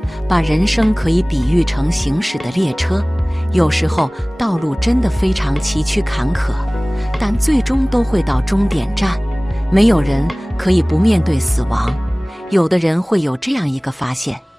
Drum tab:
SD |----r-------r---|----r-------r---|----r-------r---|----r-------r---|
BD |o----o-o--o-----|o----o----o--o--|o----o-o--o-----|o----o----o--o--|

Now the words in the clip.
把人生可以比喻成行驶的列车，有时候道路真的非常崎岖坎坷，但最终都会到终点站。没有人可以不面对死亡。有的人会有这样一个发现。